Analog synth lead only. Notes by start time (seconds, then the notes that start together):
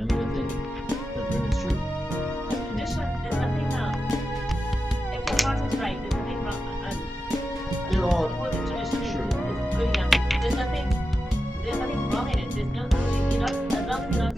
0.93 C#5
1.74 D#5
2.54 F5
3.36 G#5
5.11 F#5
7.35 C#5
8.14 D#5
8.76 F5
9.33 D#5
10.12 G#5
10.53 F#5
12.93 C#5
13.74 F5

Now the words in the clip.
I mean, I think that's that's true. Because tradition, there's nothing, uh, if your heart is right, there's nothing wrong, and. There are- The the tradition is, Sure. is, is good enough, there's nothing, there's nothing wrong in it, there's no, no, you're not, as long as you're not